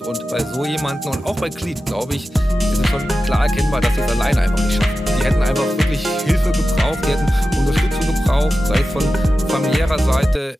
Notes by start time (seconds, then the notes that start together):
Already playing: F3 A#3 D#4 G4 A#4 D#5
0.04 shaker
0.15 shaker
0.29 shaker
0.39 F5, high conga, shaker
0.53 shaker
0.63 G5, shaker
0.78 high conga, shaker
0.88 shaker
1.02 shaker
1.13 low conga, shaker
1.27 low conga, shaker
1.37 high conga, shaker
1.52 shaker
1.62 low conga, shaker
1.76 high conga, shaker
1.87 high conga, shaker
2.01 shaker
2.11 high conga, low conga, shaker
2.25 shaker
2.35 F1 F3 G#3 D#4 F4 C5 D#5, kick, shaker
2.50 F3, shaker
2.60 G#3, open hi-hat, shaker
2.75 D#3, shaker
2.84 F3 F5, kick, clap, shaker
2.99 shaker
3.09 F1 F3 F4 G#4 C5 D#5 G#5, cross-stick, open hi-hat, mid tom, shaker
3.24 shaker
3.34 kick, shaker
3.48 F3, shaker
3.59 F1 D#4, kick, open hi-hat, shaker
3.73 C3, shaker
3.83 F3 G#5, kick, clap, shaker
3.97 F4 G#4 C5 D#5, shaker
4.08 open hi-hat, shaker
4.22 shaker
4.32 F1 F3 F5, kick, shaker
4.47 F3, shaker
4.57 G#3, open hi-hat, shaker
4.71 D#3, shaker
4.82 F3 D#5, kick, clap, shaker
4.96 shaker
5.06 F1 F3 F4 G#4 C5 D#5, open hi-hat, mid tom, shaker
5.21 cross-stick, shaker
5.31 F4 G#4 C5 D#5, kick, shaker
5.45 F3, shaker
5.56 D#4 F4 G#4 C5 D#5, open hi-hat, shaker
5.70 C3, shaker
5.80 F3, kick, clap, shaker
5.94 shaker
6.05 F4 G#4 C5 F5, open hi-hat, shaker
6.19 shaker
6.29 F1 F3 G3 A#3 A#4 D#5, kick, shaker
6.43 F3, shaker
6.54 G3, open hi-hat, shaker
6.68 D#3, shaker
6.78 F3 F5, kick, clap, shaker
6.93 shaker
7.03 F1 F3 D#4 G4 A#4 D#5 G5, cross-stick, open hi-hat, mid tom, shaker
7.17 shaker
7.28 kick, shaker
7.42 F3, shaker
7.52 F1 D#4, kick, open hi-hat, shaker
7.67 C3, shaker
7.77 F3 G5, kick, clap, shaker
7.91 D#4 G4 A#4 D#5, shaker
8.01 open hi-hat, shaker
8.16 shaker
8.26 F1 F3 C5 F5, kick, shaker
8.40 F3, shaker
8.51 G3, open hi-hat, shaker
8.65 D#3, shaker
8.75 F3 D#5, kick, clap, shaker
8.90 shaker
9.00 F1 F3 D#4 G4 A#4 D#5, open hi-hat, mid tom, shaker
9.14 cross-stick, shaker
9.24 D#4 G4 A#4 D#5, kick, shaker
9.39 F3, shaker
9.49 D#4 G4 A#4 C5, open hi-hat, shaker
9.63 C3 D#4 G4 A#4 D#5, shaker
9.74 C2 F3, kick, clap, shaker
9.88 shaker
9.98 C2 D#4 G4 A#4 D#5, open hi-hat, shaker
10.12 shaker
10.22 F1 F3 G#3 F4 D#5, kick, shaker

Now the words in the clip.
Und bei so jemanden und auch bei Cleat, glaube ich, ist es schon klar erkennbar, dass sie es alleine einfach nicht schaffen. Die hätten einfach wirklich Hilfe gebraucht, die hätten Unterstützung gebraucht, sei es von familiärer Seite,